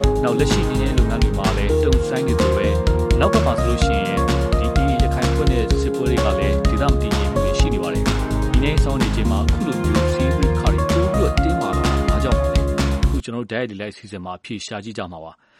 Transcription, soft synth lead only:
X:1
M:4/4
L:1/16
Q:1/4=127
K:Db
V:1 name="Soft synth lead"
A12 z4 | z4 c4 B3 d3 e2 | f3 d3 e2 f6 z2 | z4 d4 e6 d2 |
A12 z4 | z4 c4 B3 d3 e2 | f3 e3 e2 d6 z2 |]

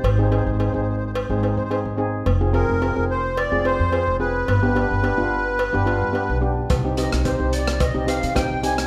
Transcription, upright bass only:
X:1
M:4/4
L:1/16
Q:1/4=108
K:Cm
V:1 name="Upright bass" clef=bass
A,,,3 A,,,2 A,,,4 A,,,2 A,,2 A,,,3 | F,,,3 F,,,2 F,,,4 F,,,2 F,,2 F,,,3 | G,,,3 G,,,2 G,,,4 G,,,2 G,,2 =B,,,3 | C,,3 C,,2 C,,4 C,,2 C,2 C,,3 |]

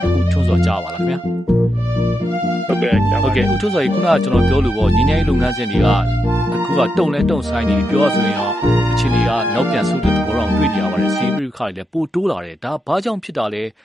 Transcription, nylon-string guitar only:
X:1
M:3/4
L:1/8
Q:1/4=126
K:Bb
V:1 name="Nylon-string guitar"
[F,CFA] z [F,CFA] z [F,CFA] [F,CFA] | [B,,D,F,B,DB] z [F,B,DB] [F,B,DB] [F,B,DB] [F,B,DB] | [G,,D,G,B,DB] z [G,B,DB] z [G,B,DB] [G,B,DB] | [F,CFB] z [F,CFA] [F,CFA] [F,CFA] z |
[B,,D,F,B,DB] z [F,B,DB] [F,B,DB] [F,B,DB] [F,B,DB] | [E,G,B,EB] z [G,B,EB] [G,B,EB] [G,B,EB] z | [B,,D,F,B,D_A] z [F,B,DA] z [F,B,DA] [F,B,DA] | [E,G,B,EG] z [G,B,EG] [G,B,EG] [G,B,EG] [G,B,EG] |]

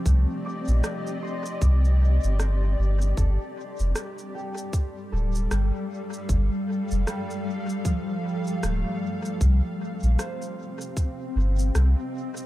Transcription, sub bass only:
X:1
M:4/4
L:1/16
Q:"Swing 16ths" 1/4=77
K:Cdor
V:1 name="Sub bass" clef=bass
C,, z2 B,,, z4 C,,3 G,,,3 G,,,2 | G,,, z2 F,,, z6 D,,,2 G,,, z3 | G,,, z2 F,,, z8 D,,, z3 | C,, z2 B,,, z6 G,,,2 C,, z3 |]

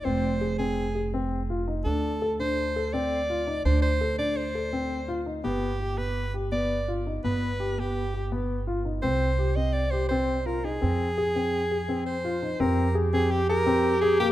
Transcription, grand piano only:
X:1
M:5/4
L:1/8
Q:1/4=167
K:Fdor
V:1 name="Grand piano"
C2 A C2 A C2 F E | D2 =A D2 A C2 F E | D2 =A D2 A C2 F E | =B,2 G B,2 G B,2 F E |
=B,2 G B,2 G B,2 F E | C2 G C2 G C2 F E | C2 A C2 A C2 F E | C2 A C2 A C2 A B, |]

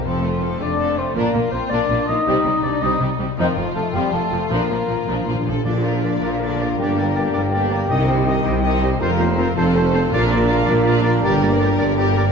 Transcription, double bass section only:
X:1
M:6/8
L:1/8
Q:3/8=108
K:Bb
V:1 name="Double bass section" clef=bass
F,,,3 F,,,3 | B,,, B,,, B,,, B,,, B,,, B,,, | C,, C,, C,, C,, C,, C,, | F,,, F,,, F,,, F,,, F,,, F,,, |
B,,, B,,, B,,, B,,, B,,, B,,, | B,,,3 B,,,3 | G,,,3 G,,,3 | C,,3 C,,3 |
F,,,3 F,,,3 | B,,,3 B,,,3 | G,,,3 G,,,3 |]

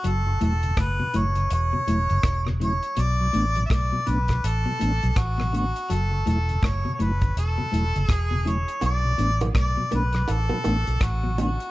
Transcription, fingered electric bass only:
X:1
M:4/4
L:1/16
Q:"Swing 16ths" 1/4=82
K:Bm
V:1 name="Fingered electric bass" clef=bass
F,,,2 E,,,2 F,,, z F,,,2 E,,, z E,,, F,,, E,,,3 z | B,,,2 A,,,2 B,,, z B,,,2 A,,, z A,,, B,,, A,,,3 z | F,,,2 E,,,2 F,,, z F,,,2 E,,, z E,,, F,,, E,,,3 z | B,,,2 A,,,2 B,,, z B,,,2 A,,, z A,,, B,,, A,,,3 z |]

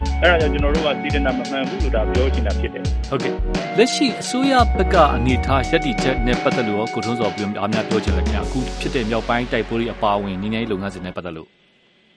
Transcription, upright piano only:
X:1
M:4/4
L:1/16
Q:"Swing 16ths" 1/4=86
K:F#m
V:1 name="Upright piano"
[F,A,CF]2 [F,A,CF]8- [F,A,CF] [F,A,CF]4- [F,A,CF] | z2 [F,^A,^DF]8- [F,A,DF] [F,A,DF]4- [F,A,DF]- | [F,^A,^DF]2 [F,A,DF]8- [F,A,DF] z3 [F,=A,CG]2 | [F,A,CF]16 |]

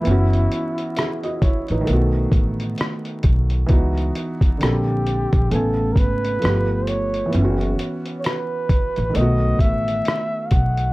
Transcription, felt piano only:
X:1
M:4/4
L:1/16
Q:"Swing 16ths" 1/4=66
K:F#dor
V:1 name="Felt piano"
z4 [Ge] [Fd] [Ec] [DB]2 z6 z | z16 | z16 |]
V:2 name="Felt piano"
[E,B,CF]8 [D,A,B,F]8 | [E,B,DF]4 [=D,^A,^B,=A]4 [C,=A,=B,g]4 [=F,A,B,=G]4 | [E,B,CEF]8 [D,A,B,F]8 |]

